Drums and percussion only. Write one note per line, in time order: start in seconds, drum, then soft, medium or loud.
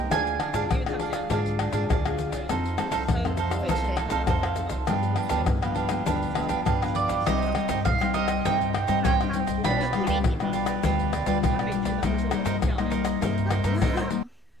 0.11 pandeiro medium
0.11 tamborim medium
0.11 shaker medium
0.11 surdo medium
0.27 pandeiro soft
0.27 shaker soft
0.40 pandeiro medium
0.40 tamborim medium
0.54 pandeiro medium
0.54 shaker medium
0.54 surdo soft
0.71 pandeiro medium
0.71 tamborim medium
0.71 shaker medium
0.71 surdo medium
0.86 pandeiro soft
0.86 tamborim medium
0.86 shaker soft
0.99 pandeiro medium
0.99 surdo soft
1.13 pandeiro medium
1.13 tamborim medium
1.13 shaker medium
1.30 pandeiro medium
1.30 shaker medium
1.30 surdo medium
1.46 pandeiro soft
1.46 shaker soft
1.46 surdo soft
1.59 pandeiro medium
1.59 tamborim medium
1.59 surdo soft
1.73 pandeiro medium
1.73 shaker medium
1.90 pandeiro medium
1.90 tamborim medium
1.90 shaker medium
1.90 surdo medium
2.06 pandeiro soft
2.06 tamborim medium
2.06 shaker soft
2.18 pandeiro medium
2.18 shaker medium
2.32 pandeiro medium
2.32 shaker medium
2.32 surdo soft
2.49 pandeiro medium
2.49 tamborim medium
2.49 shaker medium
2.49 surdo medium
2.66 pandeiro soft
2.66 shaker soft
2.78 pandeiro medium
2.78 tamborim medium
2.78 shaker medium
2.92 pandeiro medium
2.92 shaker medium
2.92 surdo soft
3.08 pandeiro medium
3.08 tamborim medium
3.08 shaker medium
3.08 surdo loud
3.25 pandeiro soft
3.25 tamborim medium
3.25 shaker soft
3.37 pandeiro medium
3.37 shaker medium
3.51 pandeiro medium
3.51 tamborim medium
3.51 shaker medium
3.69 pandeiro medium
3.69 shaker loud
3.69 surdo medium
3.84 pandeiro soft
3.84 shaker soft
3.84 surdo soft
3.97 pandeiro medium
3.97 tamborim medium
3.97 surdo soft
4.10 pandeiro medium
4.10 shaker medium
4.27 pandeiro medium
4.27 tamborim medium
4.27 shaker medium
4.27 surdo medium
4.43 pandeiro soft
4.43 tamborim medium
4.43 shaker soft
4.56 pandeiro medium
4.56 shaker medium
4.69 pandeiro medium
4.69 shaker medium
4.69 surdo soft
4.87 pandeiro medium
4.87 tamborim medium
4.87 shaker medium
4.87 surdo medium
5.03 pandeiro soft
5.03 shaker soft
5.16 pandeiro medium
5.16 tamborim medium
5.29 pandeiro medium
5.29 shaker medium
5.29 surdo soft
5.46 pandeiro medium
5.46 tamborim medium
5.46 shaker medium
5.46 surdo loud
5.62 pandeiro soft
5.62 tamborim medium
5.62 shaker soft
5.76 pandeiro medium
5.76 surdo soft
5.89 pandeiro medium
5.89 tamborim medium
5.89 shaker medium
6.06 pandeiro medium
6.06 shaker medium
6.06 surdo medium
6.22 pandeiro soft
6.22 shaker soft
6.22 surdo soft
6.35 pandeiro medium
6.35 tamborim medium
6.35 surdo soft
6.49 pandeiro medium
6.49 shaker medium
6.66 pandeiro medium
6.66 tamborim medium
6.66 shaker medium
6.66 surdo medium
6.82 pandeiro soft
6.82 tamborim medium
6.82 shaker soft
6.95 pandeiro medium
7.09 pandeiro medium
7.09 shaker medium
7.09 surdo soft
7.27 pandeiro medium
7.27 tamborim medium
7.27 shaker medium
7.27 surdo medium
7.42 pandeiro soft
7.42 shaker soft
7.55 pandeiro medium
7.55 tamborim medium
7.69 pandeiro medium
7.69 shaker medium
7.69 surdo soft
7.85 pandeiro medium
7.85 tamborim medium
7.85 shaker medium
7.85 surdo medium
8.01 pandeiro soft
8.01 tamborim medium
8.01 shaker soft
8.14 pandeiro medium
8.14 shaker medium
8.28 pandeiro medium
8.28 tamborim medium
8.28 shaker medium
8.45 pandeiro medium
8.45 shaker medium
8.45 surdo medium
8.61 pandeiro soft
8.61 shaker soft
8.61 surdo soft
8.74 pandeiro medium
8.74 tamborim medium
8.74 surdo soft
8.88 pandeiro medium
8.88 shaker medium
9.05 pandeiro medium
9.05 tamborim medium
9.05 shaker medium
9.05 surdo loud
9.21 pandeiro soft
9.21 tamborim medium
9.21 shaker soft
9.33 pandeiro medium
9.33 shaker medium
9.47 pandeiro medium
9.47 shaker medium
9.47 surdo soft
9.64 pandeiro medium
9.64 tamborim medium
9.64 shaker medium
9.64 surdo medium
9.81 pandeiro soft
9.81 shaker soft
9.93 pandeiro medium
9.93 tamborim medium
10.07 pandeiro medium
10.07 shaker medium
10.07 surdo soft
10.24 pandeiro medium
10.24 tamborim medium
10.24 shaker medium
10.24 surdo loud
10.40 pandeiro soft
10.40 tamborim medium
10.40 shaker soft
10.53 pandeiro medium
10.53 shaker medium
10.66 pandeiro medium
10.66 tamborim medium
10.66 shaker medium
10.83 pandeiro medium
10.83 shaker medium
10.83 surdo medium
10.99 pandeiro soft
10.99 shaker soft
10.99 surdo soft
11.13 pandeiro medium
11.13 tamborim medium
11.13 shaker medium
11.13 surdo soft
11.26 pandeiro medium
11.26 shaker medium
11.44 pandeiro medium
11.44 tamborim medium
11.44 shaker medium
11.44 surdo loud
11.59 pandeiro soft
11.59 tamborim medium
11.59 shaker soft
11.72 pandeiro medium
11.72 shaker medium
11.85 pandeiro medium
11.85 shaker medium
11.85 surdo soft
12.03 pandeiro medium
12.03 tamborim medium
12.03 shaker medium
12.03 surdo medium
12.18 pandeiro soft
12.18 shaker soft
12.31 pandeiro medium
12.31 tamborim medium
12.31 shaker medium
12.46 pandeiro medium
12.46 shaker loud
12.46 surdo soft
12.62 pandeiro medium
12.62 tamborim medium
12.62 shaker medium
12.62 surdo loud
12.78 pandeiro soft
12.78 tamborim medium
12.78 shaker soft
12.91 pandeiro medium
12.91 shaker medium
13.05 pandeiro medium
13.05 tamborim medium
13.05 shaker medium
13.22 pandeiro medium
13.22 shaker medium
13.22 surdo medium
13.38 pandeiro soft
13.38 shaker soft
13.38 surdo soft
13.50 pandeiro medium
13.50 tamborim medium
13.50 shaker medium
13.50 surdo soft
13.64 pandeiro medium
13.64 shaker medium
13.82 pandeiro medium
13.82 tamborim medium
13.82 shaker medium
13.82 surdo loud
13.97 pandeiro soft
13.97 tamborim medium
13.97 shaker soft
14.10 pandeiro medium
14.10 shaker medium